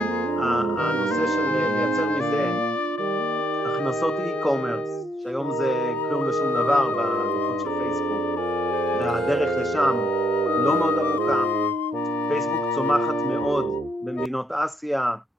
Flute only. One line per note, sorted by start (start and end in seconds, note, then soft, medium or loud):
0.00 1.48 A#5 soft
1.47 2.20 G#5 soft
2.20 2.69 F5 soft
2.99 5.03 G5 soft
5.41 6.23 A#5 medium
6.22 6.96 D#6 medium
6.94 7.68 C6 medium
7.67 8.39 A#5 medium
8.37 9.42 G#5 medium
9.77 10.48 A#5 medium
10.46 11.03 D#6 medium
11.01 11.19 D6 medium
11.18 11.93 C6 medium
11.94 13.77 A#5 medium
14.19 14.26 A#5 medium